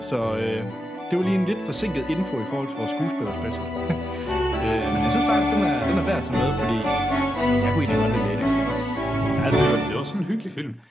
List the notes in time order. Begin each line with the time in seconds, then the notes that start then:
Already playing: F#3 A3 D4 C#5 A5
0.19 G1 E3 G3 D4 B4 G5
0.71 E3 B3 D4 E4 B4 D5 B5
0.96 D4 F#5 D6
1.21 A1 E3 C#4 E4 A4 E5 C#6
1.47 A3 C#5 A5
1.72 B1 F#3 B3 D4 D5 B5
2.23 D4 F#4
2.49 C#4 E5 C#6
2.74 F#3 D4 F#4 F#5 D6
3.00 C#4 E5 C#6
3.25 E2 G3 B3 E4 G4 E5 B5
3.38 B3 E4
3.51 G3 B3 E4 G4
3.63 B3 E4
3.76 E2 G3 B3 E4 G4
3.89 B3 E4
4.01 G3 B3 E4 G4
4.14 B3 E4
4.27 C#2 G3 A3 C#4 F#4 G4 A5 F#6
4.40 A3 A4
4.53 G3 A3 C#4 E4 G4 G5 E6
4.66 A3 A4
4.78 D2 F#3 A3 D4 F#4 F#5 D6
4.91 A3 A4
5.03 F#3 A3 D4 F#4
5.16 A3 A4
5.29 D2 F#3 A3 D4 F#4
5.42 A3 A4
5.55 F#3 A3 D4 F#4
5.68 A3 A4
5.80 E2 G3 A3 C#4 G4 E5 C#6
5.93 A3 A4
6.06 G3 A3 C#4 G4
6.18 A3 A4
6.32 F#1 F#3 A3 D4 F#4 A4 F#5
6.45 D4 A4
6.57 F#3 A3 D4 F#4 C#5 A5
6.71 D4 A4
6.83 F#1 F#3 A3 D4 F#4 F#5 D6
6.96 D4 A4
7.10 F#3 A3 C#4 D4 F#4 E5 C#6
7.23 D4 A4
7.36 G1 E3 B3 E4 E5 B5
7.48 B3 G4
7.61 E3 B3 E4 D5 B5
7.75 B3 G4
7.88 A1 A2 F#3 A3 D4 F#4 D5 A5
8.01 D4 A4
8.14 F#3 A3 B3 D4 F#4 D5 B5
8.28 D4 A4
8.41 A1 F#3 A3 C#4 D4 F#4 E5 C#6
8.55 D4 A4
8.68 F#3 A3 B3 D4 F#4 D5 B5
8.83 D4 A4
8.96 A1 A2 G3 C#4 E4 G4 E5 C#6
9.05 A2
9.10 A2 E4 A4
9.21 A2 G3 C#4 E4 G4
9.29 A2
9.37 A2 E4 A4
9.51 D2 D3 A3 D4 F#4 A4 D5 D6